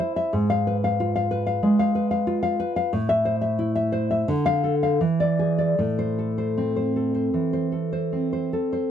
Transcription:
0.00 0.32 E4 medium
0.00 0.33 C5 medium
0.00 0.15 E5 medium
0.16 0.33 E5 medium
0.33 1.59 G#2 medium
0.50 0.76 F5 medium
0.67 1.30 B4 medium
0.84 1.14 F5 medium
1.00 1.96 F4 medium
1.16 1.45 F5 medium
1.31 1.94 B4 medium
1.47 1.78 F5 medium
1.63 2.60 G#3 medium
1.79 2.10 F5 medium
1.95 2.58 B4 medium
2.11 2.41 F5 medium
2.27 2.92 F4 medium
2.43 2.75 F5 medium
2.60 2.92 B4 medium
2.76 2.92 F5 medium
2.93 4.24 A2 medium
3.09 3.35 E5 medium
3.25 3.91 C5 medium
3.41 3.74 E5 medium
3.59 4.28 E4 medium
3.75 4.09 E5 medium
3.92 4.27 C5 medium
4.11 4.28 E5 medium
4.28 4.99 D3 medium
4.46 4.74 F5 medium
4.64 5.01 A4 medium
4.83 5.01 F5 medium
5.01 5.77 E3 medium
5.20 5.51 D5 medium
5.39 5.79 G#4 medium
5.58 5.79 D5 medium
5.79 7.30 A2 medium
5.99 6.30 C5 medium
6.19 6.95 A4 soft
6.38 6.75 C5 soft
6.58 7.73 C4 soft
6.76 7.13 C5 soft
6.96 7.71 A4 soft
7.15 7.52 C5 soft
7.34 8.52 E3 soft
7.53 7.91 C5 soft
7.72 8.52 A4 soft
7.93 8.32 C5 soft
8.13 8.90 C4 soft
8.33 8.71 C5 soft
8.53 8.90 A4 soft
8.73 8.90 C5 soft

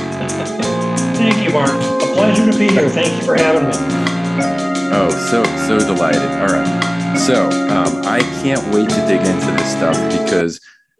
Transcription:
0.00 0.40 F#1 medium
0.00 0.59 A2 medium
0.00 0.56 A3 loud
0.00 0.59 E4 medium
0.00 0.25 F#4 medium
0.00 0.57 F#4 medium
0.00 0.58 G#4 medium
0.00 3.34 G#4 medium
0.00 0.59 E5 loud
0.12 cabasa soft
0.29 cabasa medium
0.45 open hi-hat soft
0.45 cabasa soft
0.60 1.09 A#1 medium
0.60 1.60 A#3 medium
0.60 1.62 G#4 medium
0.60 kick loud
0.60 open hi-hat medium
0.60 cabasa soft
0.65 1.63 C5 medium
0.81 cabasa soft
0.96 1.29 C4 medium
0.96 cabasa medium
1.14 1.61 F1 medium
1.14 open hi-hat soft
1.14 cabasa soft
1.31 cross-stick loud
1.31 open hi-hat medium
1.31 cabasa soft
1.49 open hi-hat soft
1.49 cabasa soft
1.63 1.80 A#1 loud
1.63 3.33 A#3 medium
1.63 1.96 C#4 medium
1.63 3.35 G#4 medium
1.63 kick loud
1.63 cabasa medium
1.69 3.36 C5 loud
1.83 open hi-hat soft
1.83 cabasa soft
2.00 2.31 F4 medium
2.00 open hi-hat medium
2.00 cabasa soft
2.17 2.31 A#1 medium
2.17 cross-stick soft
2.17 open hi-hat soft
2.17 cabasa soft
2.34 2.53 C4 medium
2.34 kick loud
2.34 cabasa medium
2.52 open hi-hat soft
2.52 cabasa soft
2.68 3.16 A#1 medium
2.68 3.00 G#4 loud
2.68 cross-stick loud
2.68 open hi-hat medium
2.68 cabasa soft
2.86 kick medium
2.86 cabasa soft
3.03 3.34 A#4 medium
3.03 cabasa medium
3.21 open hi-hat soft
3.21 cabasa soft
3.35 3.85 D#2 medium
3.35 8.85 C#3 medium
3.35 8.85 F#3 medium
3.35 4.36 C#4 medium
3.35 4.37 F4 medium
3.35 4.38 F#4 medium
3.35 8.85 F5 medium
3.35 kick loud
3.35 open hi-hat medium
3.35 cabasa soft
3.41 4.39 D#5 medium
3.56 cabasa soft
3.72 4.05 C#4 medium
3.72 cabasa medium
3.89 4.37 A#1 loud
3.89 open hi-hat soft
3.89 cabasa soft
4.07 cross-stick loud
4.07 open hi-hat medium
4.07 cabasa soft
4.25 open hi-hat soft
4.25 cabasa soft
4.38 4.56 D#2 medium
4.38 6.10 F#3 medium
4.38 6.08 C#4 loud
4.38 4.72 D#4 medium
4.38 6.09 F5 medium
4.38 kick loud
4.38 cabasa medium
4.44 6.11 D#5 loud
4.58 open hi-hat soft
4.58 cabasa soft
4.75 5.07 F4 medium
4.75 open hi-hat medium
4.75 cabasa soft
4.93 5.07 D#2 medium
4.93 open hi-hat soft
4.93 cabasa soft
5.10 5.41 F#4 loud
5.10 cabasa medium
5.27 open hi-hat soft
5.27 cabasa soft
5.44 5.92 D#2 medium
5.44 5.77 F4 medium
5.44 cross-stick medium
5.44 open hi-hat medium
5.44 cabasa soft
5.63 cabasa soft
5.80 cabasa medium
5.96 open hi-hat soft
5.96 cabasa soft
6.11 6.61 D#2 loud
6.11 7.13 F#3 medium
6.11 7.12 C#4 medium
6.11 7.13 F5 medium
6.11 kick loud
6.11 open hi-hat medium
6.11 cabasa soft
6.16 7.14 D#5 medium
6.32 cabasa soft
6.48 6.81 C#4 medium
6.48 cabasa medium
6.65 7.13 A#1 loud
6.65 open hi-hat soft
6.65 cabasa soft
6.82 cross-stick loud
6.82 open hi-hat medium
6.82 cabasa soft
7.00 open hi-hat soft
7.00 cabasa soft
7.14 7.32 D#2 loud
7.14 8.86 F#3 medium
7.14 8.84 C#4 loud
7.14 7.48 D#4 medium
7.14 8.85 F5 medium
7.14 kick loud
7.14 cabasa medium
7.20 8.87 D#5 loud
7.34 open hi-hat soft
7.34 cabasa soft
7.51 7.82 F4 medium
7.51 open hi-hat medium
7.51 cabasa soft
7.69 7.83 D#2 medium
7.69 cross-stick soft
7.69 open hi-hat soft
7.69 cabasa soft
7.85 8.17 F#4 loud
7.85 kick loud
7.85 cabasa medium
8.03 open hi-hat soft
8.03 cabasa soft
8.20 8.68 D#2 medium
8.20 8.53 F4 medium
8.20 cross-stick medium
8.20 open hi-hat medium
8.20 cabasa soft
8.38 kick medium
8.38 cabasa soft
8.56 cabasa medium
8.72 open hi-hat soft
8.72 cabasa soft
8.86 9.37 F#1 medium
8.86 10.41 A2 medium
8.86 9.87 A3 medium
8.86 10.41 E4 medium
8.86 9.88 F#4 medium
8.86 10.41 G#4 medium
8.86 9.89 G#4 medium
8.86 kick loud
8.86 open hi-hat medium
8.91 9.90 E5 medium
8.91 cabasa soft
9.08 cabasa soft
9.23 9.56 C#4 medium
9.23 cabasa medium
9.41 9.88 C#2 loud
9.41 open hi-hat soft
9.41 cabasa soft
9.58 cross-stick loud
9.58 open hi-hat medium
9.58 cabasa soft
9.76 open hi-hat soft
9.76 cabasa soft
9.90 10.08 F#1 loud
9.90 10.41 A3 loud
9.90 10.24 E4 medium
9.90 10.41 F#4 medium
9.90 10.41 G#4 medium
9.90 kick loud
9.90 cabasa medium
9.95 10.41 E5 loud
10.10 open hi-hat soft
10.10 cabasa soft
10.27 10.41 F#4 medium
10.27 open hi-hat medium
10.27 cabasa soft

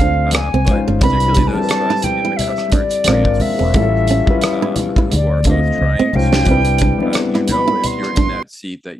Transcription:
0.00 0.35 D2 loud
0.00 0.33 A3 medium
0.00 0.34 C4 medium
0.00 0.34 D4 medium
0.00 0.14 D4 medium
0.00 0.35 F4 medium
0.00 0.35 C5 medium
0.00 0.30 F5 medium
0.00 kick medium
0.31 0.83 G#5 loud
0.31 cross-stick loud
0.31 closed hi-hat medium
0.31 muted conga soft
0.31 high conga medium
0.35 0.50 C#2 loud
0.54 0.66 C2 medium
0.54 0.64 C4 medium
0.67 0.99 G#3 medium
0.67 0.99 C#4 medium
0.67 1.00 D#4 medium
0.67 1.00 F4 medium
0.67 muted nylon-string guitar stroke soft
0.67 kick medium
0.67 closed hi-hat medium
0.67 muted conga soft
0.67 high conga medium
0.67 low conga medium
0.71 1.01 C5 medium
0.88 1.01 G1 medium
0.88 0.98 C#4 medium
1.01 1.47 C2 loud
1.01 1.49 G3 medium
1.01 1.50 C4 medium
1.01 1.16 C4 medium
1.01 1.50 D4 medium
1.01 1.51 E4 medium
1.01 1.49 B5 loud
1.01 kick loud
1.01 closed hi-hat medium
1.01 muted conga soft
1.05 1.51 B4 medium
1.20 closed hi-hat soft
1.34 1.51 D4 medium
1.34 kick medium
1.34 closed hi-hat medium
1.47 1.54 G#5 medium
1.53 2.77 G3 medium
1.53 2.78 C4 medium
1.53 2.78 D4 medium
1.53 2.79 E4 medium
1.53 2.05 A5 loud
1.53 high conga medium
1.57 1.62 A4 medium
1.64 2.82 B4 medium
1.69 cross-stick loud
1.69 closed hi-hat medium
1.69 muted conga soft
1.90 2.01 E4 medium
1.90 cross-stick soft
2.02 2.38 G5 medium
2.02 muted nylon-string guitar stroke soft
2.02 closed hi-hat medium
2.02 muted conga soft
2.02 high conga medium
2.02 low conga medium
2.25 2.35 E4 medium
2.36 2.74 E5 medium
2.36 closed hi-hat medium
2.36 low conga medium
2.58 cross-stick soft
2.70 2.86 D4 medium
2.70 3.43 D5 medium
2.70 kick medium
2.70 closed hi-hat medium
2.70 muted conga soft
2.91 closed hi-hat soft
3.04 3.23 A#1 medium
3.04 3.68 G#3 medium
3.04 3.69 C4 medium
3.04 3.21 C4 medium
3.04 3.69 D4 medium
3.04 3.70 F4 medium
3.04 cross-stick loud
3.04 closed hi-hat medium
3.04 high conga medium
3.09 3.70 A#4 medium
3.25 kick medium
3.40 4.77 E5 medium
3.40 muted nylon-string guitar stroke soft
3.40 open hi-hat soft
3.40 muted conga soft
3.40 high conga medium
3.40 low conga medium
3.59 3.73 E1 medium
3.59 3.70 C4 medium
3.73 4.20 A1 medium
3.73 4.21 G3 medium
3.73 3.89 A3 medium
3.73 4.22 C#4 medium
3.73 4.23 E4 medium
3.73 4.23 F4 medium
3.73 kick loud
3.73 closed hi-hat medium
3.77 4.23 A4 medium
4.07 4.23 C#4 medium
4.07 closed hi-hat medium
4.07 muted conga soft
4.26 5.10 G3 medium
4.26 5.11 C#4 medium
4.26 5.12 E4 medium
4.26 5.12 F4 medium
4.26 kick medium
4.26 high conga medium
4.30 5.12 B4 medium
4.41 cross-stick loud
4.41 closed hi-hat medium
4.41 muted conga soft
4.62 4.73 E4 medium
4.76 muted nylon-string guitar stroke soft
4.76 closed hi-hat medium
4.76 muted conga soft
4.76 high conga medium
4.76 low conga medium
4.96 5.08 E4 medium
4.96 kick medium
5.12 5.70 D2 loud
5.12 5.45 D5 medium
5.12 closed hi-hat medium
5.12 low conga medium
5.43 5.79 D3 medium
5.43 5.78 A3 medium
5.43 5.79 C4 medium
5.43 5.80 F4 medium
5.43 kick medium
5.43 closed hi-hat medium
5.43 muted conga soft
5.47 5.60 D4 medium
5.47 5.80 C5 medium
5.47 6.17 D#5 medium
5.78 5.96 C#2 medium
5.78 high conga medium
5.99 6.10 C4 medium
5.99 muted fingered electric bass stroke soft
6.12 6.44 C2 medium
6.12 6.44 G#3 medium
6.12 6.45 C#4 medium
6.12 6.45 D#4 medium
6.12 6.46 F4 medium
6.12 7.17 G5 medium
6.12 muted nylon-string guitar stroke soft
6.12 muted conga soft
6.12 high conga medium
6.12 low conga medium
6.17 6.46 C5 medium
6.32 6.43 C#4 medium
6.32 snare medium
6.45 6.92 C2 medium
6.45 6.95 G3 medium
6.45 6.95 C4 medium
6.45 6.61 C4 medium
6.45 6.96 D4 medium
6.45 kick loud
6.45 closed hi-hat medium
6.45 muted conga soft
6.50 6.96 E4 medium
6.50 6.97 B4 medium
6.65 closed hi-hat soft
6.78 6.95 D4 medium
6.78 kick medium
6.78 closed hi-hat medium
6.78 muted conga soft
6.98 8.22 G3 medium
6.98 8.23 C4 medium
6.98 8.24 D4 medium
6.98 8.24 E4 medium
6.98 high conga medium
7.03 8.25 B3 medium
7.13 cross-stick loud
7.13 closed hi-hat medium
7.13 muted conga soft
7.34 7.46 E4 medium
7.34 cross-stick soft
7.48 7.88 B5 medium
7.48 muted nylon-string guitar stroke soft
7.48 closed hi-hat medium
7.48 high conga medium
7.48 low conga medium
7.68 7.79 E4 medium
7.84 8.43 C6 loud
7.84 closed hi-hat medium
7.84 muted conga soft
7.84 low conga medium
8.03 cross-stick soft
8.15 8.31 D4 medium
8.15 kick medium
8.15 closed hi-hat medium
8.15 muted conga soft

